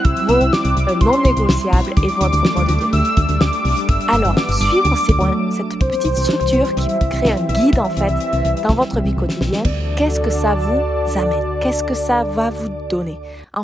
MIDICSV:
0, 0, Header, 1, 5, 480
1, 0, Start_track
1, 0, Tempo, 480000
1, 48, Time_signature, 4, 2, 24, 8
1, 13442, End_track
2, 0, Start_track
2, 0, Title_t, "Analog synth lead"
2, 0, Program_c, 0, 81
2, 44, Note_on_c, 0, 88, 114
2, 279, Note_off_c, 0, 88, 0
2, 285, Note_on_c, 0, 88, 105
2, 526, Note_on_c, 0, 86, 101
2, 541, Note_off_c, 0, 88, 0
2, 1007, Note_on_c, 0, 84, 89
2, 1022, Note_off_c, 0, 86, 0
2, 1727, Note_off_c, 0, 84, 0
2, 1966, Note_on_c, 0, 86, 114
2, 2887, Note_off_c, 0, 86, 0
2, 2928, Note_on_c, 0, 88, 119
2, 3408, Note_on_c, 0, 86, 107
2, 3423, Note_off_c, 0, 88, 0
2, 3887, Note_on_c, 0, 88, 117
2, 3902, Note_off_c, 0, 86, 0
2, 4369, Note_on_c, 0, 86, 103
2, 4384, Note_off_c, 0, 88, 0
2, 4602, Note_off_c, 0, 86, 0
2, 4608, Note_on_c, 0, 86, 100
2, 5528, Note_off_c, 0, 86, 0
2, 5808, Note_on_c, 0, 72, 103
2, 6769, Note_on_c, 0, 76, 115
2, 6784, Note_off_c, 0, 72, 0
2, 7483, Note_off_c, 0, 76, 0
2, 7489, Note_on_c, 0, 76, 103
2, 7712, Note_off_c, 0, 76, 0
2, 7729, Note_on_c, 0, 76, 113
2, 9129, Note_off_c, 0, 76, 0
2, 9649, Note_on_c, 0, 74, 98
2, 13442, Note_off_c, 0, 74, 0
2, 13442, End_track
3, 0, Start_track
3, 0, Title_t, "Analog synth pad"
3, 0, Program_c, 1, 89
3, 0, Note_on_c, 1, 55, 85
3, 0, Note_on_c, 1, 60, 78
3, 0, Note_on_c, 1, 64, 95
3, 1928, Note_off_c, 1, 55, 0
3, 1928, Note_off_c, 1, 64, 0
3, 1929, Note_off_c, 1, 60, 0
3, 1970, Note_on_c, 1, 55, 85
3, 1970, Note_on_c, 1, 57, 77
3, 1970, Note_on_c, 1, 62, 94
3, 3869, Note_off_c, 1, 57, 0
3, 3888, Note_on_c, 1, 59, 73
3, 4820, Note_off_c, 1, 55, 0
3, 4838, Note_off_c, 1, 59, 0
3, 4847, Note_on_c, 1, 57, 75
3, 4848, Note_on_c, 1, 54, 79
3, 5770, Note_off_c, 1, 62, 0
3, 5798, Note_off_c, 1, 54, 0
3, 5798, Note_off_c, 1, 57, 0
3, 5805, Note_on_c, 1, 52, 81
3, 5805, Note_on_c, 1, 55, 74
3, 5806, Note_on_c, 1, 60, 90
3, 9608, Note_off_c, 1, 52, 0
3, 9608, Note_off_c, 1, 55, 0
3, 9609, Note_off_c, 1, 60, 0
3, 9647, Note_on_c, 1, 62, 71
3, 9647, Note_on_c, 1, 66, 74
3, 9647, Note_on_c, 1, 69, 76
3, 9647, Note_on_c, 1, 81, 88
3, 9648, Note_on_c, 1, 50, 80
3, 13442, Note_off_c, 1, 50, 0
3, 13442, Note_off_c, 1, 62, 0
3, 13442, Note_off_c, 1, 66, 0
3, 13442, Note_off_c, 1, 69, 0
3, 13442, Note_off_c, 1, 81, 0
3, 13442, End_track
4, 0, Start_track
4, 0, Title_t, "FM bass"
4, 0, Program_c, 2, 39
4, 47, Note_on_c, 2, 36, 106
4, 138, Note_off_c, 2, 36, 0
4, 287, Note_on_c, 2, 36, 99
4, 378, Note_off_c, 2, 36, 0
4, 408, Note_on_c, 2, 36, 91
4, 498, Note_off_c, 2, 36, 0
4, 648, Note_on_c, 2, 36, 107
4, 738, Note_off_c, 2, 36, 0
4, 768, Note_on_c, 2, 36, 103
4, 859, Note_off_c, 2, 36, 0
4, 1010, Note_on_c, 2, 36, 99
4, 1100, Note_off_c, 2, 36, 0
4, 1249, Note_on_c, 2, 36, 110
4, 1339, Note_off_c, 2, 36, 0
4, 1370, Note_on_c, 2, 36, 101
4, 1460, Note_off_c, 2, 36, 0
4, 1488, Note_on_c, 2, 36, 92
4, 1579, Note_off_c, 2, 36, 0
4, 1727, Note_on_c, 2, 35, 93
4, 1818, Note_off_c, 2, 35, 0
4, 1968, Note_on_c, 2, 38, 115
4, 2058, Note_off_c, 2, 38, 0
4, 2208, Note_on_c, 2, 38, 105
4, 2298, Note_off_c, 2, 38, 0
4, 2329, Note_on_c, 2, 38, 104
4, 2419, Note_off_c, 2, 38, 0
4, 2568, Note_on_c, 2, 38, 97
4, 2659, Note_off_c, 2, 38, 0
4, 2688, Note_on_c, 2, 38, 108
4, 2779, Note_off_c, 2, 38, 0
4, 2929, Note_on_c, 2, 38, 111
4, 3019, Note_off_c, 2, 38, 0
4, 3169, Note_on_c, 2, 38, 112
4, 3259, Note_off_c, 2, 38, 0
4, 3289, Note_on_c, 2, 38, 102
4, 3379, Note_off_c, 2, 38, 0
4, 3408, Note_on_c, 2, 38, 100
4, 3498, Note_off_c, 2, 38, 0
4, 3649, Note_on_c, 2, 36, 96
4, 3739, Note_off_c, 2, 36, 0
4, 3887, Note_on_c, 2, 31, 115
4, 3978, Note_off_c, 2, 31, 0
4, 4128, Note_on_c, 2, 31, 98
4, 4218, Note_off_c, 2, 31, 0
4, 4247, Note_on_c, 2, 31, 107
4, 4338, Note_off_c, 2, 31, 0
4, 4486, Note_on_c, 2, 31, 103
4, 4578, Note_off_c, 2, 31, 0
4, 4606, Note_on_c, 2, 31, 101
4, 4698, Note_off_c, 2, 31, 0
4, 4847, Note_on_c, 2, 38, 101
4, 4938, Note_off_c, 2, 38, 0
4, 5088, Note_on_c, 2, 38, 98
4, 5179, Note_off_c, 2, 38, 0
4, 5208, Note_on_c, 2, 38, 101
4, 5299, Note_off_c, 2, 38, 0
4, 5807, Note_on_c, 2, 36, 110
4, 5898, Note_off_c, 2, 36, 0
4, 6049, Note_on_c, 2, 36, 102
4, 6139, Note_off_c, 2, 36, 0
4, 6170, Note_on_c, 2, 36, 106
4, 6260, Note_off_c, 2, 36, 0
4, 6409, Note_on_c, 2, 36, 98
4, 6499, Note_off_c, 2, 36, 0
4, 6529, Note_on_c, 2, 36, 100
4, 6619, Note_off_c, 2, 36, 0
4, 6770, Note_on_c, 2, 36, 103
4, 6860, Note_off_c, 2, 36, 0
4, 7010, Note_on_c, 2, 36, 105
4, 7100, Note_off_c, 2, 36, 0
4, 7130, Note_on_c, 2, 36, 96
4, 7220, Note_off_c, 2, 36, 0
4, 7249, Note_on_c, 2, 36, 91
4, 7339, Note_off_c, 2, 36, 0
4, 7489, Note_on_c, 2, 35, 94
4, 7579, Note_off_c, 2, 35, 0
4, 7727, Note_on_c, 2, 36, 104
4, 7818, Note_off_c, 2, 36, 0
4, 7969, Note_on_c, 2, 36, 104
4, 8059, Note_off_c, 2, 36, 0
4, 8089, Note_on_c, 2, 36, 96
4, 8179, Note_off_c, 2, 36, 0
4, 8328, Note_on_c, 2, 36, 105
4, 8419, Note_off_c, 2, 36, 0
4, 8447, Note_on_c, 2, 36, 101
4, 8538, Note_off_c, 2, 36, 0
4, 8690, Note_on_c, 2, 36, 99
4, 8780, Note_off_c, 2, 36, 0
4, 8929, Note_on_c, 2, 36, 93
4, 9019, Note_off_c, 2, 36, 0
4, 9047, Note_on_c, 2, 36, 96
4, 9138, Note_off_c, 2, 36, 0
4, 9167, Note_on_c, 2, 36, 95
4, 9258, Note_off_c, 2, 36, 0
4, 9408, Note_on_c, 2, 35, 86
4, 9499, Note_off_c, 2, 35, 0
4, 9647, Note_on_c, 2, 38, 99
4, 13442, Note_off_c, 2, 38, 0
4, 13442, End_track
5, 0, Start_track
5, 0, Title_t, "Drums"
5, 47, Note_on_c, 9, 36, 113
5, 48, Note_on_c, 9, 42, 82
5, 147, Note_off_c, 9, 36, 0
5, 148, Note_off_c, 9, 42, 0
5, 166, Note_on_c, 9, 42, 51
5, 266, Note_off_c, 9, 42, 0
5, 287, Note_on_c, 9, 42, 83
5, 387, Note_off_c, 9, 42, 0
5, 407, Note_on_c, 9, 42, 51
5, 507, Note_off_c, 9, 42, 0
5, 528, Note_on_c, 9, 38, 102
5, 628, Note_off_c, 9, 38, 0
5, 646, Note_on_c, 9, 42, 59
5, 746, Note_off_c, 9, 42, 0
5, 767, Note_on_c, 9, 42, 83
5, 867, Note_off_c, 9, 42, 0
5, 886, Note_on_c, 9, 42, 50
5, 986, Note_off_c, 9, 42, 0
5, 1007, Note_on_c, 9, 42, 79
5, 1009, Note_on_c, 9, 36, 94
5, 1107, Note_off_c, 9, 42, 0
5, 1109, Note_off_c, 9, 36, 0
5, 1128, Note_on_c, 9, 42, 53
5, 1228, Note_off_c, 9, 42, 0
5, 1248, Note_on_c, 9, 42, 80
5, 1249, Note_on_c, 9, 36, 93
5, 1348, Note_off_c, 9, 42, 0
5, 1349, Note_off_c, 9, 36, 0
5, 1366, Note_on_c, 9, 42, 53
5, 1466, Note_off_c, 9, 42, 0
5, 1488, Note_on_c, 9, 38, 115
5, 1588, Note_off_c, 9, 38, 0
5, 1610, Note_on_c, 9, 42, 49
5, 1710, Note_off_c, 9, 42, 0
5, 1727, Note_on_c, 9, 36, 90
5, 1729, Note_on_c, 9, 46, 78
5, 1827, Note_off_c, 9, 36, 0
5, 1829, Note_off_c, 9, 46, 0
5, 1847, Note_on_c, 9, 42, 58
5, 1947, Note_off_c, 9, 42, 0
5, 1966, Note_on_c, 9, 42, 80
5, 1967, Note_on_c, 9, 36, 114
5, 2066, Note_off_c, 9, 42, 0
5, 2068, Note_off_c, 9, 36, 0
5, 2085, Note_on_c, 9, 42, 51
5, 2185, Note_off_c, 9, 42, 0
5, 2207, Note_on_c, 9, 42, 85
5, 2307, Note_off_c, 9, 42, 0
5, 2325, Note_on_c, 9, 42, 49
5, 2425, Note_off_c, 9, 42, 0
5, 2447, Note_on_c, 9, 38, 103
5, 2547, Note_off_c, 9, 38, 0
5, 2565, Note_on_c, 9, 42, 58
5, 2665, Note_off_c, 9, 42, 0
5, 2685, Note_on_c, 9, 42, 86
5, 2785, Note_off_c, 9, 42, 0
5, 2807, Note_on_c, 9, 42, 51
5, 2907, Note_off_c, 9, 42, 0
5, 2928, Note_on_c, 9, 42, 80
5, 3028, Note_off_c, 9, 42, 0
5, 3049, Note_on_c, 9, 42, 54
5, 3149, Note_off_c, 9, 42, 0
5, 3168, Note_on_c, 9, 42, 80
5, 3169, Note_on_c, 9, 36, 93
5, 3268, Note_off_c, 9, 42, 0
5, 3269, Note_off_c, 9, 36, 0
5, 3286, Note_on_c, 9, 42, 51
5, 3386, Note_off_c, 9, 42, 0
5, 3407, Note_on_c, 9, 38, 116
5, 3507, Note_off_c, 9, 38, 0
5, 3528, Note_on_c, 9, 42, 50
5, 3628, Note_off_c, 9, 42, 0
5, 3649, Note_on_c, 9, 46, 77
5, 3749, Note_off_c, 9, 46, 0
5, 3765, Note_on_c, 9, 42, 60
5, 3865, Note_off_c, 9, 42, 0
5, 3886, Note_on_c, 9, 42, 83
5, 3887, Note_on_c, 9, 36, 117
5, 3986, Note_off_c, 9, 42, 0
5, 3987, Note_off_c, 9, 36, 0
5, 4004, Note_on_c, 9, 42, 49
5, 4104, Note_off_c, 9, 42, 0
5, 4125, Note_on_c, 9, 42, 82
5, 4225, Note_off_c, 9, 42, 0
5, 4246, Note_on_c, 9, 42, 51
5, 4346, Note_off_c, 9, 42, 0
5, 4368, Note_on_c, 9, 38, 105
5, 4468, Note_off_c, 9, 38, 0
5, 4486, Note_on_c, 9, 42, 57
5, 4586, Note_off_c, 9, 42, 0
5, 4607, Note_on_c, 9, 42, 84
5, 4707, Note_off_c, 9, 42, 0
5, 4727, Note_on_c, 9, 42, 50
5, 4827, Note_off_c, 9, 42, 0
5, 4847, Note_on_c, 9, 42, 79
5, 4947, Note_off_c, 9, 42, 0
5, 4968, Note_on_c, 9, 42, 53
5, 5068, Note_off_c, 9, 42, 0
5, 5086, Note_on_c, 9, 42, 80
5, 5088, Note_on_c, 9, 36, 98
5, 5186, Note_off_c, 9, 42, 0
5, 5188, Note_off_c, 9, 36, 0
5, 5204, Note_on_c, 9, 42, 52
5, 5304, Note_off_c, 9, 42, 0
5, 5806, Note_on_c, 9, 42, 73
5, 5807, Note_on_c, 9, 36, 108
5, 5906, Note_off_c, 9, 42, 0
5, 5907, Note_off_c, 9, 36, 0
5, 5924, Note_on_c, 9, 42, 46
5, 6024, Note_off_c, 9, 42, 0
5, 6045, Note_on_c, 9, 42, 75
5, 6145, Note_off_c, 9, 42, 0
5, 6165, Note_on_c, 9, 42, 45
5, 6265, Note_off_c, 9, 42, 0
5, 6287, Note_on_c, 9, 38, 92
5, 6387, Note_off_c, 9, 38, 0
5, 6405, Note_on_c, 9, 42, 53
5, 6505, Note_off_c, 9, 42, 0
5, 6526, Note_on_c, 9, 42, 74
5, 6626, Note_off_c, 9, 42, 0
5, 6647, Note_on_c, 9, 42, 46
5, 6747, Note_off_c, 9, 42, 0
5, 6769, Note_on_c, 9, 42, 73
5, 6869, Note_off_c, 9, 42, 0
5, 6890, Note_on_c, 9, 42, 49
5, 6990, Note_off_c, 9, 42, 0
5, 7010, Note_on_c, 9, 36, 92
5, 7010, Note_on_c, 9, 42, 71
5, 7110, Note_off_c, 9, 36, 0
5, 7110, Note_off_c, 9, 42, 0
5, 7127, Note_on_c, 9, 42, 48
5, 7227, Note_off_c, 9, 42, 0
5, 7249, Note_on_c, 9, 38, 107
5, 7349, Note_off_c, 9, 38, 0
5, 7371, Note_on_c, 9, 42, 46
5, 7471, Note_off_c, 9, 42, 0
5, 7490, Note_on_c, 9, 42, 68
5, 7590, Note_off_c, 9, 42, 0
5, 7607, Note_on_c, 9, 42, 53
5, 7707, Note_off_c, 9, 42, 0
5, 7727, Note_on_c, 9, 42, 74
5, 7728, Note_on_c, 9, 36, 105
5, 7827, Note_off_c, 9, 42, 0
5, 7828, Note_off_c, 9, 36, 0
5, 7845, Note_on_c, 9, 42, 44
5, 7945, Note_off_c, 9, 42, 0
5, 7966, Note_on_c, 9, 42, 75
5, 8066, Note_off_c, 9, 42, 0
5, 8085, Note_on_c, 9, 42, 44
5, 8185, Note_off_c, 9, 42, 0
5, 8204, Note_on_c, 9, 42, 69
5, 8304, Note_off_c, 9, 42, 0
5, 8326, Note_on_c, 9, 42, 54
5, 8426, Note_off_c, 9, 42, 0
5, 8447, Note_on_c, 9, 42, 74
5, 8547, Note_off_c, 9, 42, 0
5, 8568, Note_on_c, 9, 42, 46
5, 8668, Note_off_c, 9, 42, 0
5, 8689, Note_on_c, 9, 38, 50
5, 8690, Note_on_c, 9, 36, 85
5, 8789, Note_off_c, 9, 38, 0
5, 8790, Note_off_c, 9, 36, 0
5, 8808, Note_on_c, 9, 38, 51
5, 8908, Note_off_c, 9, 38, 0
5, 9288, Note_on_c, 9, 38, 70
5, 9388, Note_off_c, 9, 38, 0
5, 9408, Note_on_c, 9, 38, 84
5, 9508, Note_off_c, 9, 38, 0
5, 9528, Note_on_c, 9, 38, 79
5, 9628, Note_off_c, 9, 38, 0
5, 9647, Note_on_c, 9, 49, 78
5, 9648, Note_on_c, 9, 36, 89
5, 9747, Note_off_c, 9, 49, 0
5, 9748, Note_off_c, 9, 36, 0
5, 13442, End_track
0, 0, End_of_file